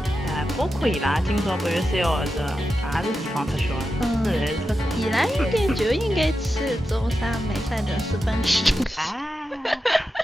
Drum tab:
RD |x---x---x-x-x---x---x---x-x-xxxx|x-------x-x-x---x---x---x-x-x---|x---x---x-x-x---x---x---x-x-xxxx|x-------x-x-x---x---x---x---x---|
HH |--------------------------------|----o---------------------------|--------------------------------|----o---------------------------|
SD |----o---o---------------o---oooo|--------o-------------o-o-----o-|----o---o---------------o---oooo|--------o---------------o-------|
BD |o-------------------o-o---------|o---o-----------o---------------|o-------------------o-o---------|o---o-----------o---o-------o-o-|

RD |x---x---x-x-x---x---x---x-x-xxx-|
HH |--------------------------------|
SD |----o---o---------------o---ooo-|
BD |o-------------------o-o---------|